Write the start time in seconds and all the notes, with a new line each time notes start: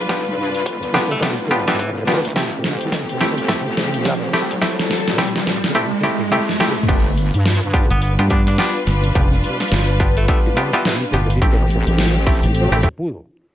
Already playing: B1 G3 D4 F4 B4, riser
0.09 B3 D4 F4 G4, kick, snare, closed hi-hat
0.26 B1
0.38 G2
0.55 closed hi-hat
0.66 G1, kick, closed hi-hat
0.83 closed hi-hat
0.94 B3 D4 F4 G4, snare
1.11 F1 A3, closed hi-hat
1.22 A3 B3 D4 F4 G4, kick, snare, closed hi-hat
1.51 G1 B3 D4 F4 G4
1.67 E3 B3 D4 F4 G4, snare, closed hi-hat
1.79 E3, kick, closed hi-hat
2.07 D2 B3 D4 F4 G4, snare
2.25 closed hi-hat
2.35 A1 A3 C4 E4 G4, kick, snare, closed hi-hat
2.64 snare
2.81 C2, closed hi-hat
2.92 G1, kick, snare, closed hi-hat
3.09 closed hi-hat
3.21 A3 C4 E4 G4, snare
3.38 G1, closed hi-hat
3.48 A3 C4 E4 G4, kick, snare, closed hi-hat
3.77 A1, snare
3.94 closed hi-hat
4.05 kick, snare, closed hi-hat
4.33 C2 A3 C4 E4 G4, snare
4.51 closed hi-hat
4.62 A3 C4 E4 G4 A4, kick, snare, closed hi-hat
4.79 C2, snare, closed hi-hat
4.91 A1, snare
5.08 snare, closed hi-hat
5.18 A1 A3 C4 E4 G4, kick, snare, closed hi-hat
5.27 closed hi-hat
5.36 snare
5.47 snare
5.64 G1, snare, closed hi-hat
5.75 A3 C4 E4 G4
6.03 A3 C4 E4 G4
6.32 A3 C4 E4 G4
6.49 snare
6.60 A3 C4 E4 G4, snare
6.83 mid tom
6.88 G1 G3 B3 D4 F4 G4 B4, kick, closed hi-hat, crash
7.18 closed hi-hat
7.34 G2, closed hi-hat
7.46 snare, closed hi-hat
7.73 B3 D4 F4 G4, kick, open hi-hat
7.90 G1 B3, closed hi-hat
8.02 B3, closed hi-hat
8.19 G2 B3 D4 F4 G4
8.30 B3 D4 F4 G4, kick, closed hi-hat
8.47 D4, snare, closed hi-hat
8.58 B3 D4 F4 G4, snare, closed hi-hat
8.87 G1, snare, open hi-hat
9.04 closed hi-hat
9.15 F1 B3 D4 F4 G4, kick, closed hi-hat
9.44 closed hi-hat
9.60 snare, closed hi-hat
9.62 closed hi-hat
9.68 snare, closed hi-hat
9.72 G1, closed hi-hat
10.00 B3 D4 F4 G4, kick, open hi-hat
10.17 A3, closed hi-hat
10.28 A3 B3 D4 F4 G4, kick, closed hi-hat
10.57 B3 D4 F4 G4, closed hi-hat
10.73 E3 B3 D4 F4 G4, closed hi-hat
10.85 E3, snare, closed hi-hat
11.13 G1 B3 D4 F4 G4, open hi-hat
11.30 closed hi-hat
11.42 A1 A3 C4 E4 G4, kick, closed hi-hat
11.70 closed hi-hat
11.87 A1, closed hi-hat
11.99 snare, closed hi-hat
12.27 A3 C4 E4 G4, kick, open hi-hat
12.29 open hi-hat
12.32 open hi-hat
12.35 open hi-hat
12.40 A1, closed hi-hat, open hi-hat
12.55 closed hi-hat
12.72 A1 A3 C4 E4 G4
12.83 A3 C4 E4 G4, kick, closed hi-hat